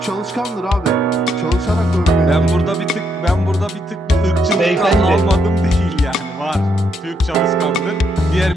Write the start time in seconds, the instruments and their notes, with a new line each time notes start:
Already playing: grand piano B2 B3 D#4 E4 A#4 C#5
0.04 closed hi-hat
0.30 closed hi-hat
0.45 closed hi-hat
0.71 kick
0.86 grand piano B2 B3 D#4 A#4 C#5, closed hi-hat
1.12 closed hi-hat
1.27 cross-stick, closed hi-hat
1.52 kick, closed hi-hat
1.67 picked electric bass F2, open hi-hat
1.93 cross-stick, closed hi-hat
2.06 picked electric bass E2, grand piano E3 B3 F#4 G#4 D#5, kick, closed hi-hat
2.32 closed hi-hat
2.48 closed hi-hat
2.74 closed hi-hat
2.88 cross-stick, closed hi-hat
3.27 picked electric bass F#2, kick, closed hi-hat
3.54 closed hi-hat
3.69 closed hi-hat
4.10 picked electric bass E2, grand piano E4 C#5, kick, closed hi-hat
4.36 grand piano F#4 D#5, closed hi-hat
4.50 grand piano G#4 E5, cross-stick, closed hi-hat
4.76 grand piano A#4 F#5, closed hi-hat
4.90 grand piano F3 C4 G4 A4 E5, kick, closed hi-hat
4.94 picked electric bass F2
5.18 cross-stick, closed hi-hat
5.31 picked electric bass F2, kick, closed hi-hat
5.57 closed hi-hat
5.71 kick, closed hi-hat
5.98 kick, closed hi-hat
6.13 cross-stick, closed hi-hat
6.53 picked electric bass G2, closed hi-hat
6.78 closed hi-hat
6.93 closed hi-hat
7.20 kick, closed hi-hat
7.34 grand piano F3 C4 G4 G#4 E5, closed hi-hat
7.42 grand piano A4
7.60 cross-stick, closed hi-hat
7.75 cross-stick, closed hi-hat
8.00 kick
8.16 picked electric bass D#2, open hi-hat
8.42 cross-stick, closed hi-hat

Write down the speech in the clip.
çalışkandır abi. Çalışarak ölmelidir. Ben burada Türk. bir tık ben burada bir tık bir ırkçılıktan Beyefendi. almadım değil yani var. Türk çalışkandır. Diğer